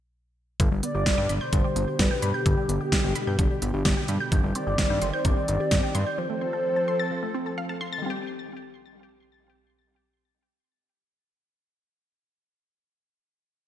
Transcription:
0.60 G1 B2 D3 G4, kick, closed hi-hat
0.71 G1 G3
0.83 B3 D5, closed hi-hat
0.95 G1 G4
1.06 G1, kick, snare, closed hi-hat
1.18 G2 G5
1.29 G1 B5, closed hi-hat
1.41 C5 G6
1.53 G1 D3, kick, closed hi-hat
1.64 G3
1.76 G1 B3, closed hi-hat
1.88 G4
1.99 G1 B4 D5, kick, snare, closed hi-hat
2.11 G5
2.22 G2 B5, closed hi-hat
2.34 G4 G6
2.46 G1 D3 G4, kick, closed hi-hat
2.57 G3
2.69 G1 B3, closed hi-hat
2.81 G4
2.92 kick, snare, closed hi-hat
3.04 G1 G5
3.15 B5, closed hi-hat
3.27 G2 G6
3.39 G1 D3, kick, closed hi-hat
3.51 G3
3.62 G1 B3, closed hi-hat
3.74 G1 G4
3.85 G1 D5, kick, snare, closed hi-hat
3.97 G5
4.08 G2 B5, closed hi-hat
4.20 G6
4.32 G1 D#3 C4, kick, closed hi-hat
4.43 G1 G3
4.55 C4 D5, closed hi-hat
4.67 G1 G4
4.78 G1, kick, snare, closed hi-hat
4.90 G2 G5
5.02 G1 C6, closed hi-hat
5.14 C5 G6
5.25 G1 D#3 D5, kick, closed hi-hat
5.37 G3
5.48 G1 C4, closed hi-hat
5.60 G4
5.71 G1 D#5, kick, snare, closed hi-hat
5.83 G5
5.95 G2 C6, closed hi-hat
6.07 G6
6.18 F3 C4 A4 C5
6.30 A3
6.41 C4
6.53 A4
6.76 A5
6.88 C6
7.00 A6
7.11 F3
7.23 A3
7.34 C4
7.46 A4
7.58 F5
7.69 A5
7.81 C6
7.93 A6
7.98 D#3 G3
8.06 C4 G4

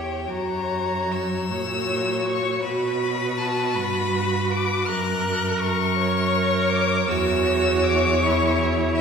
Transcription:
Already playing: E2 G4 C#5 G5
0.27 F#2 F#4 C#5 A#5
1.12 E6
1.51 A#2 F#4 C#5
2.26 C#6
2.62 B2 F#4 B4 B5
3.37 A5
3.75 G2 B5
4.51 D6
4.86 F#2 A#4 F#6
5.60 C#6
5.97 A#4 C#5
6.70 D6
7.08 E2 F#4 C#5 E6
7.84 D6
8.22 E4 C#6
8.95 E5

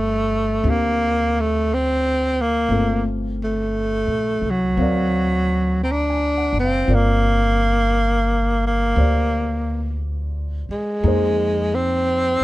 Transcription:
Already playing: G1 G3 A3 C4 F4 A4
0.64 D2 C4 D4 G4
0.70 A#3
1.40 A3
1.74 C4
2.41 A#3
2.69 G1 A3 C4 F4 A4
3.44 A3
4.07 A#1
4.42 C2
4.50 F#3
4.77 D2 C4 A#4 F5
4.82 D5
5.83 C4 A#5
5.92 D4
6.10 G#5
6.37 F#5
6.53 F#1
6.59 C4
6.64 F5
6.85 G1 C4 F4
6.89 A#4 D5
6.94 A#3
8.67 A#3
8.96 D2 G4 C5 D5
10.69 G#3, muted upright bass stroke
11.03 F2 A#3 D#4 G#4
11.08 C5
11.74 C4

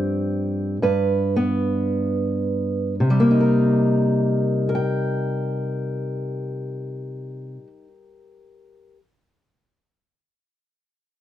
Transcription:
Already playing: G2 F3 C4 G4
0.82 G2 B4
1.36 B3
3.00 C3
3.10 G3
3.20 A#3
3.31 D#4
3.41 A#4
4.69 A#4
4.75 G5

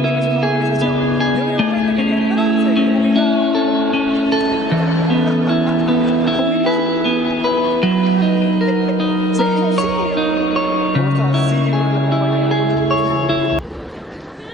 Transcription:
Already playing: C#3 B3 G#4
0.04 E4
0.43 G#4
0.82 B3
1.20 G#4
1.59 A3
1.98 C#4
2.38 E4
2.77 C#4
3.16 E4
3.55 A4
3.93 C#4
4.32 A4
4.71 E3
5.10 B3
5.49 E4
5.88 B3
6.27 E4
6.66 B4
7.05 B3
7.44 B4
7.83 F#3
8.22 D#4
8.61 A#4
9.00 D#4
9.39 A#4
9.78 C#5
10.17 D#4
10.56 C#5
10.95 C#3
11.34 E4
11.73 G#4
12.12 E4
12.51 G#4
12.91 C#5
13.29 E4

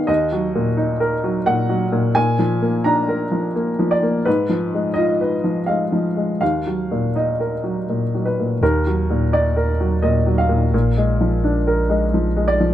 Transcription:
Already playing: D#3 B3 D#4 G#4 F5
0.07 D#2 D#5
0.32 F#3
0.55 A#2
0.77 D#4
1.00 A#4
1.24 F#3
1.46 A#2 F#5
1.69 F#3
1.92 A#2
2.15 A#2 G#5
2.39 F3
2.62 A#3
2.84 D4 A#5
3.08 A#4
3.32 F3
3.55 A#3
3.79 F3
3.91 D5
4.03 A#3
4.25 G#2 B4
4.49 F3
4.74 G#3
4.94 F4 D#5
5.21 B4
5.44 F3
5.66 G#3 F5
5.92 F3
6.16 G#3
6.41 D#2 F5
6.67 F#3
6.91 A#2
7.15 D#4 D#5
7.40 A#4
7.63 F#3
7.89 A#2
8.14 F#3
8.25 B4
8.40 A#2
8.62 D#2 A#4
8.87 F#3
9.10 A#2
9.33 D#4 D5
9.57 A#4
9.80 F#3
10.02 A#2 D#5
10.26 F#3
10.38 F5
10.49 A#2
10.73 A#1 A#2
10.97 G#3
11.21 F3
11.44 D4
11.67 A#4
11.89 G#3
12.14 F3
12.36 G#3
12.48 D5
12.60 F3

